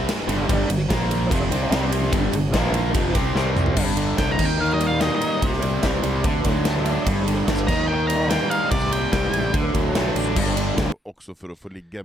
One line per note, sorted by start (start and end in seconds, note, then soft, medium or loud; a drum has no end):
0.09 snare loud
0.09 ride loud
0.27 0.47 G1 loud
0.27 0.47 G2 medium
0.27 0.47 D3 medium
0.27 0.48 G3 loud
0.27 ride medium
0.48 0.68 G1 loud
0.48 0.67 G2 loud
0.48 0.67 D3 loud
0.48 0.69 G3 loud
0.48 kick loud
0.48 ride loud
0.68 0.88 G1 medium
0.68 0.85 G2 medium
0.68 0.85 D3 medium
0.68 ride medium
0.89 1.28 A#1 loud
0.89 1.29 A#2 loud
0.89 1.29 F3 loud
0.89 1.30 A#3 loud
0.89 kick medium
0.89 snare loud
0.89 ride loud
1.11 ride medium
1.30 1.50 F1 medium
1.30 1.50 F2 medium
1.30 1.49 C3 medium
1.30 1.50 F3 loud
1.30 kick loud
1.30 ride loud
1.50 1.70 C2 loud
1.50 1.69 C3 loud
1.50 1.70 G3 loud
1.50 1.70 C4 loud
1.50 ride medium
1.70 2.09 C2 medium
1.70 2.11 C3 loud
1.70 2.12 G3 medium
1.70 2.12 C4 loud
1.70 snare loud
1.70 ride loud
1.92 ride medium
2.12 2.31 G1 loud
2.12 2.31 G2 loud
2.12 2.31 D3 loud
2.12 2.33 G3 loud
2.12 kick loud
2.12 ride loud
2.32 2.51 G1 medium
2.32 2.49 G2 medium
2.32 2.52 D3 medium
2.32 ride medium
2.52 2.92 A#1 loud
2.52 2.93 A#2 medium
2.52 2.94 F3 loud
2.52 2.94 A#3 loud
2.52 kick medium
2.52 snare loud
2.52 ride loud
2.74 ride medium
2.94 3.14 F1 medium
2.94 3.14 F2 medium
2.94 3.12 C3 loud
2.94 3.13 F3 loud
2.94 kick loud
2.94 ride loud
3.13 3.34 C2 medium
3.13 3.34 C3 loud
3.13 3.34 G3 loud
3.13 3.35 C4 loud
3.13 kick medium
3.13 ride medium
3.35 3.74 C2 loud
3.35 3.76 C3 medium
3.35 3.76 G3 medium
3.35 3.76 C4 loud
3.35 snare medium
3.57 mid tom medium
3.66 floor tom medium
3.77 4.12 G1 medium
3.77 4.39 G2 medium
3.77 kick loud
3.77 crash loud
3.97 4.16 D3 medium
3.97 ride medium
4.18 4.36 C2 medium
4.18 4.37 D3 medium
4.18 4.31 G5 medium
4.18 kick medium
4.18 snare loud
4.18 ride loud
4.31 4.45 A#5 medium
4.38 5.08 D#2 medium
4.38 4.58 D#3 medium
4.38 kick loud
4.38 crash loud
4.45 4.60 G5 medium
4.59 5.41 D#3 medium
4.59 4.73 F5 medium
4.74 4.87 D#5 medium
4.80 5.41 G3 medium
4.80 ride medium
4.87 5.00 F5 medium
5.00 5.41 A#3 medium
5.00 5.14 D#5 medium
5.00 snare loud
5.00 ride medium
5.16 5.42 D#5 medium
5.21 5.42 D#4 medium
5.21 ride medium
5.42 5.77 C2 medium
5.42 5.83 C3 medium
5.42 kick loud
5.42 ride loud
5.53 snare soft
5.62 6.02 G3 medium
5.62 ride medium
5.83 6.01 C2 loud
5.83 6.24 C3 medium
5.83 kick medium
5.83 snare loud
5.83 ride medium
6.03 6.21 C2 medium
6.03 6.24 G3 medium
6.03 ride medium
6.24 6.42 D2 loud
6.24 7.07 D3 medium
6.24 kick loud
6.24 ride medium
6.45 6.97 D2 medium
6.45 7.07 F#3 medium
6.45 kick medium
6.45 ride medium
6.65 7.06 A3 medium
6.65 snare loud
6.65 ride loud
6.86 7.06 D4 medium
6.86 ride medium
7.06 7.41 G1 loud
7.06 7.68 G2 medium
7.06 kick loud
7.06 ride loud
7.27 7.47 D3 medium
7.27 ride medium
7.48 7.65 G1 loud
7.48 7.68 D3 medium
7.48 kick medium
7.48 snare loud
7.48 ride loud
7.67 8.38 D#2 medium
7.67 7.87 D#3 medium
7.67 7.87 A#5 loud
7.67 kick loud
7.67 crash medium
7.88 8.71 D#3 medium
7.88 8.07 G5 loud
8.07 8.71 G3 medium
8.07 8.28 A#5 medium
8.07 ride medium
8.30 8.71 A#3 medium
8.30 8.50 G5 medium
8.30 snare loud
8.30 ride loud
8.50 8.72 D#4 medium
8.50 8.70 F5 medium
8.50 ride medium
8.71 9.06 C2 loud
8.71 9.11 C3 medium
8.71 8.91 D5 medium
8.71 kick loud
8.71 ride loud
8.83 snare soft
8.92 9.31 G3 medium
8.92 9.11 G5 loud
8.92 ride medium
9.12 9.30 C2 loud
9.12 9.53 C3 medium
9.12 9.52 G5 medium
9.12 kick medium
9.12 snare loud
9.12 ride loud
9.32 9.50 A1 medium
9.32 9.53 G3 medium
9.32 ride medium
9.53 9.71 D2 medium
9.53 10.36 D3 medium
9.53 kick loud
9.53 ride medium
9.74 9.92 D2 medium
9.74 10.36 F#3 medium
9.74 kick medium
9.74 ride medium
9.95 10.13 B1 medium
9.95 10.36 A3 medium
9.95 snare loud
9.95 ride medium
10.15 10.34 A1 medium
10.15 10.36 D4 medium
10.15 ride medium
10.36 10.71 G1 loud
10.36 10.92 G2 medium
10.36 kick loud
10.36 crash loud
10.56 10.76 D3 medium
10.56 ride medium
10.77 10.92 D2 medium
10.77 10.92 D3 medium
10.77 kick medium
10.77 snare loud
10.77 ride loud